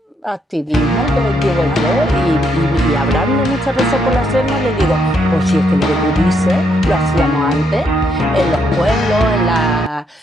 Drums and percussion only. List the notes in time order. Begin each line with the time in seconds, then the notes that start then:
0.74 kick, ride
1.08 kick, ride
1.41 ride
1.76 snare, ride
2.09 kick, ride
2.43 ride
2.77 kick, ride
3.11 kick, ride
3.45 ride
3.79 snare, ride
4.13 kick, ride
4.48 ride
4.80 kick, ride
5.14 kick, ride
5.49 ride
5.82 snare, ride
6.16 kick, ride
6.50 ride
6.83 kick, ride
7.17 kick, ride
7.51 ride
7.86 kick
8.02 kick
8.20 mid tom
8.38 snare
8.54 floor tom
8.72 snare
8.87 kick, crash
9.21 kick, ride
9.56 ride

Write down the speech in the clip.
activismo, digo Total. yo, y, y, y hablando muchas veces con las hermanas, le digo, pues si es que lo que tú dices lo hacíamos antes, en los pueblos, en la...